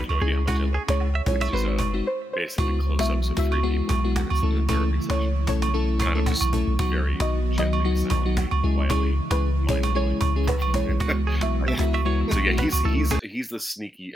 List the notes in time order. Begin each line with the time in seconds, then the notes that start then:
0.09 C#2, cajon slap, high agogo
0.21 C#2 G#3 C#4 E4 G#4
0.36 cajon slap
0.47 G#3 C#4 E4 F#4 G#4, cajon bass, high agogo
0.62 cajon slap
0.74 G#4
0.88 C#2 G#3 C#4 E4 G#4 C#5, cajon slap, high agogo
1.00 cajon slap, low woodblock
1.15 E5, cajon slap
1.26 B1 G#3 C#4 E4 G#4 C#5, cajon bass, cajon slap
1.41 E5, cajon slap, high agogo
1.53 G#1 G#3 C4 D#4 F#4 B4 C5, cajon slap
1.67 cajon slap
1.78 F#1, cajon bass, cajon slap, high agogo
1.93 G#3 C4 D#4 F#4, cajon slap
2.07 C5
2.33 C5
2.58 C#2 E3 G#3 B3 E4 F#4, cajon bass, high agogo
2.73 cajon slap
2.99 B1 G#3 B3 E4 F#4 E5, cajon slap, high agogo
3.11 cajon slap
3.26 cajon slap
3.37 C#2 G#3 B3 E4 F#4 E5, cajon slap
3.51 cajon slap, high agogo
3.63 G#3 B3 E4 F#4, cajon slap
3.77 cajon slap
3.89 B1, cajon bass, cajon slap, high agogo
4.04 G#3 B3 E4 F#4, cajon slap
4.16 cajon bass, cajon slap, low woodblock
4.30 C#2, cajon slap, high agogo
4.42 C#2 C#3 A3 C#4 E4 A4
4.57 cajon slap
4.69 A3 C#4 E4 A4, cajon bass, high agogo
5.09 C#2 A3 C#4 E4 A4 C#5, cajon slap, high agogo
5.21 cajon slap
5.36 cajon slap
5.47 B1 A3 C#4 E4 A4 C#5, cajon bass, cajon slap
5.62 cajon slap, high agogo
5.74 A3 C#4 E4 A4, cajon slap
5.88 cajon slap
6.00 C#2, cajon bass, cajon slap, high agogo
6.15 A3 C#4 E4 A4, cajon slap
6.26 cajon bass, low woodblock
6.41 B1, high agogo
6.53 A3 C#4 E4 A4, cajon bass
6.67 B1, cajon slap
6.79 C#2 D#3 F#3 B3 D#4 F#4, cajon bass, high agogo
6.93 cajon slap
7.20 B1 F#3 B3 D#4 F#4 D#5, cajon slap, high agogo
7.32 cajon slap
7.47 cajon slap
7.58 C#2 F#3 B3 D#4 F#4 D#5, cajon slap
7.72 cajon slap, high agogo
7.84 F#3 B3 D#4 F#4, cajon slap
7.99 cajon slap
8.10 B1, cajon bass, cajon slap, high agogo
8.25 F#3 B3 D#4 F#4, cajon slap
8.37 cajon bass, cajon slap, low woodblock
8.51 C#2, cajon slap, high agogo
8.63 C#2 C#3 E3 G#3 C#4 E4 G#4
8.78 cajon slap
8.90 G#3 C#4 E4 G#4, cajon bass, high agogo
9.04 cajon slap
9.30 C#2 G#3 C#4 E4 G#4 B4, cajon slap, high agogo
9.42 cajon slap
9.57 cajon slap
9.68 B1 G#3 C#4 E4 G#4 C#5, cajon bass, cajon slap
9.83 cajon slap, high agogo
9.95 G#3 C#4 E4 G#4 C#5, cajon slap
10.09 cajon slap
10.21 C#2, cajon bass, cajon slap, high agogo
10.36 G#3 C#4 E4 G#4, cajon slap
10.47 B4, cajon bass, low woodblock
10.62 B1, cajon slap, high agogo
10.74 G#3 C#4 E4 G#4 C#5, cajon bass, cajon slap
10.88 B1, cajon slap
11.00 C#2 G#3 B3 E4 F#4, cajon bass, high agogo
11.15 cajon slap
11.27 G#4
11.41 B1 G#3 B3 E4 F#4 E5, cajon slap, high agogo
11.68 E5, cajon slap
11.79 C#2 G#3 B3 E4 F#4 E5, cajon slap
11.94 E5, cajon slap, high agogo
12.05 G#3 B3 E4 F#4 C#5, cajon slap
12.20 cajon slap
12.31 B1, cajon bass, cajon slap, high agogo
12.46 G#3 B3 E4 F#4, cajon slap
12.58 B4, cajon bass, cajon slap, low woodblock
12.72 C#2, high agogo
12.84 C#2 C#3 A3 C#4 E4 A4
12.99 cajon slap
13.11 A3 C#4 E4 G#4 A4, cajon bass, high agogo